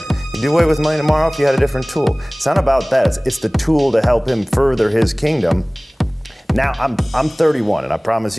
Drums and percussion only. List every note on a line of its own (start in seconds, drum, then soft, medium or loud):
0.10 kick loud
0.10 closed hi-hat soft
0.35 open hi-hat loud
0.49 closed hi-hat medium
0.59 kick loud
0.59 closed hi-hat soft
0.84 open hi-hat loud
0.98 closed hi-hat medium
1.08 kick loud
1.08 closed hi-hat medium
1.33 open hi-hat loud
1.47 open hi-hat medium
1.58 kick loud
1.82 open hi-hat loud
1.96 closed hi-hat medium
2.07 kick loud
2.07 closed hi-hat medium
2.31 open hi-hat loud
2.46 closed hi-hat medium
2.56 kick loud
2.56 closed hi-hat soft
2.81 open hi-hat loud
2.95 closed hi-hat medium
3.05 kick loud
3.05 closed hi-hat medium
3.30 open hi-hat loud
3.44 closed hi-hat medium
3.54 kick loud
3.54 closed hi-hat medium
3.79 open hi-hat medium
3.93 closed hi-hat medium
4.04 kick loud
4.04 closed hi-hat medium
4.28 open hi-hat medium
4.42 closed hi-hat medium
4.53 kick loud
4.53 closed hi-hat medium
4.77 open hi-hat medium
4.91 closed hi-hat medium
5.02 kick loud
5.02 closed hi-hat medium
5.27 open hi-hat medium
5.41 open hi-hat medium
5.51 kick loud
5.51 closed hi-hat medium
5.76 open hi-hat medium
5.90 closed hi-hat medium
6.00 kick loud
6.00 closed hi-hat medium
6.25 open hi-hat loud
6.39 closed hi-hat medium
6.49 kick loud
6.49 closed hi-hat medium
6.64 kick medium
6.74 open hi-hat medium
6.88 closed hi-hat medium
6.99 kick loud
6.99 crash medium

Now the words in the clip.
it you do away with money tomorrow if you had a different tool. It's not about that. It's, it's the tool to help him further his kingdom. Now i'm, I'm 31 and i promise